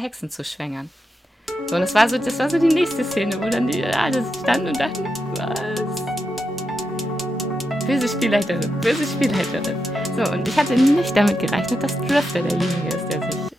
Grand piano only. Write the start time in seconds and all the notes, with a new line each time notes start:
1.48 A4
1.58 C#4
1.68 C#4
1.79 C#5
1.89 C#4
1.99 C#4
2.20 C#4
2.30 C#4
2.50 C#4
2.60 C#4
2.70 C#4
2.81 A4
2.91 C#4
3.01 C#4
3.11 C#5
3.22 F#4
3.32 F#4
3.42 E5
3.52 F#4
3.62 F#4
3.83 F#4
3.93 F#4
4.13 F#4
4.24 F#4
4.34 F#4
4.44 C#5
4.54 F#4
4.64 F#4
4.75 F#5
4.85 F#4
4.95 F#4
5.05 A5
5.15 F#4
5.26 F#4
5.46 F#4
5.56 F#4
5.77 F#4
5.87 F#4
5.97 F#4
6.07 F#5
6.17 F#4
6.28 F#4
6.38 F#5
6.48 F#4
6.58 F#4
6.69 A5
6.79 F#4
6.89 F#4
7.09 F#4
7.20 F#4
7.40 F#4
7.50 F#4
7.60 F#4
7.71 E5
7.81 F#4
7.91 F#4
8.01 A4
8.12 C#4
8.22 C#4
8.32 C#5
8.42 C#4
8.52 C#4
8.73 C#4
9.03 C#4
9.14 C#4
9.24 C#4
9.34 A4
9.44 C#4
9.54 C#4
9.64 C#5
9.75 F#4
9.85 F#4
9.95 E5
10.05 F#4
10.16 F#4
10.36 F#4
10.46 F#4
10.66 F#4
10.77 F#4
10.87 F#4
10.97 C#5
11.07 F#4
11.18 F#4
11.28 C#5
11.38 F#4
11.48 F#4
11.58 E5
11.68 F#4
11.79 F#4
11.99 F#4
12.09 F#4
12.30 F#4
12.40 F#4
12.50 F#4
12.60 C#5
12.70 F#4
12.81 F#4
12.91 C#5
13.01 F#4
13.11 F#4
13.22 E5
13.32 F#4
13.42 F#4